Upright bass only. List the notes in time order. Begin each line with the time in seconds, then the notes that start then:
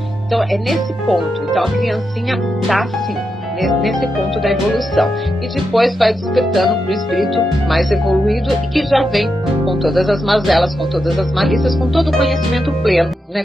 Already playing: G#2
1.66 G#2
3.62 C#2
4.92 G#2
5.24 F2
5.56 F#2
7.51 C#2
8.81 A#1
9.14 G#1
9.46 G1
10.44 D2
11.42 D#2